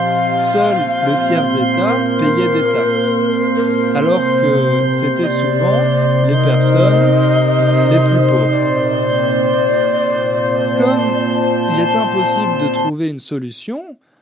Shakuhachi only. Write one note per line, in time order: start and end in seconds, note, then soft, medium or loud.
0.00 1.80 F5 loud
1.87 3.47 A#4 medium
3.55 4.09 A#4 medium
4.08 4.90 C5 medium
5.23 6.35 D5 loud
5.23 5.28 D#5 medium
6.33 8.54 D#5 loud
8.53 11.84 D5 medium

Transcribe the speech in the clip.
Seul le tiers-État payait des taxes, alors que c'était souvent les personnes hum, les plus pauvres. Comme il est impossible de trouver une solution,